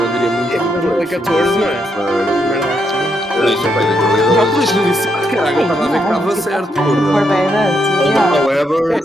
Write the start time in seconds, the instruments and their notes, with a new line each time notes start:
Already playing: guzheng C3, pipa F4, erhu F5
0.04 xiao G4
0.10 xiao F4
0.18 xiao G4
0.26 xiao F4
0.35 xiao G4
0.42 xiao F4
0.50 xiao G4
0.59 pipa F4, xiao F4, high woodblock, low woodblock
1.26 guzheng G3, pipa G4, erhu G5, high woodblock
1.31 xiao G4
1.61 erhu F5
1.68 erhu G5
1.76 erhu F5
1.85 erhu G5
1.92 erhu F5, low woodblock
2.01 erhu G5
2.08 pipa F4, xiao F4, erhu F5
2.19 pipa G4
2.27 pipa F4, xiao F4, erhu F5
2.62 guzheng G3, pipa G4, xiao G4, erhu G5, high woodblock
2.69 pipa G4
2.78 pipa G4
2.85 pipa G4
2.94 pipa G4
3.01 pipa G4
3.06 pipa G4
3.13 pipa G4
3.30 pipa G4, xiao G4, erhu G5, high woodblock, low woodblock
3.57 erhu C6
3.63 guzheng A2, xiao A4, pipa A4, erhu A5
3.82 guzheng F3
3.99 guzheng A3, high woodblock
4.18 guzheng C4
4.34 guzheng F4, pipa A4
4.67 xiao G4, pipa G4, erhu G5, low woodblock
4.76 pipa G4
4.84 pipa G4
4.90 pipa G4
4.99 pipa G4
5.07 pipa G4
5.19 xiao G4, pipa G4
5.37 xiao F4, pipa F4, erhu F5, high woodblock
5.46 pipa F4
5.55 pipa F4
5.61 pipa F4
5.68 pipa F4
5.75 pipa F4
5.84 pipa F4
5.90 pipa F4
5.96 pipa F4
6.06 pipa F4, high woodblock, low woodblock
6.13 pipa F4
6.22 pipa F4
6.28 pipa F4
6.75 guzheng D3, pipa D4, xiao D4, erhu D5, high woodblock
7.29 pipa F4
7.46 xiao G4, pipa G4, erhu G5, low woodblock
8.00 pipa G4
8.15 guzheng F3, xiao F4, pipa F4, erhu F5, high woodblock